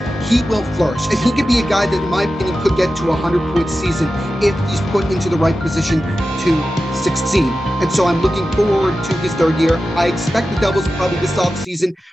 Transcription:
Already playing: G#3 C4 F4 C5 D#5 G#6
0.04 G#1 D#3 G#3 C4 D#4, floor tom
0.08 G#2
0.21 floor tom
0.35 G#1, kick, floor tom
0.51 floor tom
0.65 G#1
0.80 floor tom
0.95 G#1 C6
1.22 D2 G#3 C4 F4 C5 D#5 C6, floor tom
1.38 floor tom
1.51 D#2 D#3 G3 A#3 D#4 G4 D#5 A#5, kick, floor tom
1.56 D#4
1.82 D#2 A#5
2.12 D#2
2.39 D#2 D#3 G3 A#3 D#4, floor tom
2.54 D#6, floor tom
2.69 D#2 C6, kick, floor tom
2.84 floor tom
2.99 D#2 D6
3.13 floor tom
3.28 D#2
3.50 D6
3.56 D#2 D#3 G3 A#3 D#4 G4 D#5 D#6, floor tom
3.72 floor tom
3.85 G1 G2 D3 G3 A#3 D4 F4 G4 D5 F5 F6, kick, floor tom
4.14 C2, floor tom
4.44 G1, floor tom
4.59 mid tom
4.73 G1 G2 D3 G3 A#3 D4, floor tom
4.87 floor tom
5.02 G1, kick, floor tom
5.16 floor tom, mid tom
5.32 G1
5.45 floor tom
5.61 G1 F5 F6
5.89 F2 G3 A#3 F4 G4 D5, kick, floor tom, mid tom
6.04 floor tom
6.18 C2 C3 G3 A#3 C4 D#4 G4 A#4 C5 C6, kick, crash
6.48 C2 C3 G3 A#3 C4 D#4 G4
6.63 A#5
6.77 C2 C3 G3 A#3 C4 D#4 G4 C5, snare, ride bell
7.06 C2 C3 G3 A#3 C4 D#4 G4
7.20 C5 C6
7.35 C3 G3 A#3 C4 D#4 G4 A#4 A#5, kick, ride bell
7.64 C2 C3 G3 A#3 C4 D#4 G4 C5 C6
7.94 A#1 C3 G3 A#3 C4 D#4 G4, snare, ride bell
8.23 G#1 C3 G3 A#3 C4 D#4 G4 D#5 D#6, kick
8.51 A#1 A#2 D3 D#3 F3 G#3 A#3 D4 D#4 F4 G#4 A#5, kick, ride bell
8.80 A#1 A#2 D3 D#3 F3 G#3 A#3 D4 D#4 F4
8.84 G#4
8.95 F5 F6
9.09 A#1 A#2 D3 D#3 F3 G#3 A#3 D4 D#4 F4 G#4 G#5, snare, ride bell
9.14 G#6
9.39 D#2 A#2 D3 D#3 F3 G#3 A#3 D4 D#4 F4 G#4
9.67 A#1 A#2 D3 D#3 F3 G#3 A#3 D4 D#4 F4 G#4, kick, ride bell
9.97 A#1 A#2 D3 D#3 F3 G#3 A#3 D4 D#4 F4 G#4
10.26 F#1 A#2 D3 D#3 F3 G#3 A#3 D4 D#4 F4 G#4, snare, ride bell
10.54 G1 G2 D3 F3 G3 A#3 D4 F4 G4 F5 F6, kick
10.59 F5
10.72 G5 G6
10.85 G1 G2 D3 F3 G3 A#3 D4 F4 G4, kick, crash
11.14 G1 G2 D3 F3 G3 A#3 D4 F4 G4
11.43 G1 G2 D3 F3 G3 A#3 D4 F4 G4, snare, ride bell

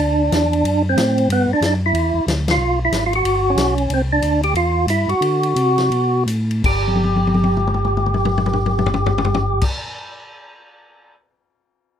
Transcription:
Already playing: D4
0.00 D2
0.32 E2, snare, hi-hat pedal, ride
0.53 ride
0.64 F#2, ride
0.89 C4
0.96 A2, snare, hi-hat pedal, ride
1.18 ride
1.29 G2 B3, ride
1.48 G2
1.53 D4
1.61 F#2, snare, hi-hat pedal, ride
1.66 D4
1.86 E4
1.93 E2, ride
2.14 E2
2.27 D2, snare, hi-hat pedal, ride
2.48 F4, snare, ride
2.57 B1
2.85 E4
2.91 G#1, snare, hi-hat pedal, ride
3.06 F4
3.13 F#4, ride
3.24 G1, ride
3.50 C#4
3.55 B1, snare, hi-hat pedal, ride
3.78 ride
3.90 C2 C4, ride
4.13 D4
4.22 D2, hi-hat pedal, ride
4.43 G4, ride
4.54 E2 F4, ride
4.87 G2 E4, hi-hat pedal, ride
5.08 G2 F#4, ride
5.21 D3, ride
5.43 ride
5.56 C3, hi-hat pedal, ride
5.78 snare, ride
5.90 B2, ride
6.26 A2, hi-hat pedal, ride
6.51 ride
6.64 G1 G4, kick, crash
6.88 high tom
6.95 high tom
7.04 high tom
7.16 high tom
7.27 high tom
7.34 high tom
7.44 high tom
7.57 mid tom
7.67 mid tom
7.74 mid tom
7.85 mid tom
7.97 mid tom
8.06 mid tom
8.14 mid tom
8.25 mid tom
8.38 mid tom
8.46 mid tom
8.53 mid tom
8.66 mid tom
8.79 mid tom
8.86 floor tom
8.94 floor tom
9.06 floor tom
9.18 floor tom
9.25 floor tom
9.34 floor tom
9.61 kick, crash

